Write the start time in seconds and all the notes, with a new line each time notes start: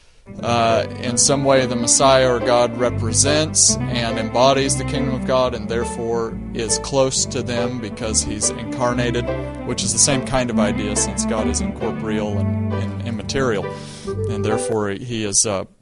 0.27 G1 G3
0.39 A3
0.49 G3
0.70 B3 G4 B4 D5
0.92 B3
1.03 A3
1.13 D2 B3
1.26 C4
1.35 D4
1.56 B3 G4 B4 D5
1.78 D4
1.99 C2 C4
2.20 E4
2.41 D4 G4 C5 E5
2.74 C4
2.84 G1 A3
2.95 G3
3.05 B3
3.25 A3 G4 C5 E5
3.47 G3
3.68 C2 A3
3.80 B3
3.89 A3
4.09 C4 A4 C5 E5
4.31 C4
4.42 B3
4.52 C2 C4
4.64 D4
4.74 C4
4.95 B3 A4 C5 E5
5.08 A3
5.17 G3
5.38 D2 F#3
5.82 A4 D5
6.26 A1
6.69 A4 D5
7.14 G1 G3
7.26 A3
7.36 G3
7.56 B3 G4 B4 D5
7.78 B3
7.90 A3
8.00 D2 B3
8.11 C4
8.21 D4
8.42 B3 G4 B4 D5
8.64 D4
8.85 C2 C4
9.06 E4
9.27 D4 G4 C5 E5
9.60 C4
9.69 G1 A3
9.81 G3
9.91 B3
10.11 A3 G4 C5 E5
10.33 G3
10.53 C2 A3
10.65 B3
10.74 C4
10.95 A3 E4 A4 E5
11.07 G3
11.16 A3
11.37 D2 B3 G4 B4 D5
11.59 G3
11.81 D2 A3 F#4 C5 D5
11.93 B3
12.04 A3
12.26 G2 A3
12.71 G3 G4 B4 D5
13.18 D2
13.61 G4 B4 D5
14.07 G1 G2 G4
14.17 A4
14.28 G4
14.49 B3 G4 B4 D5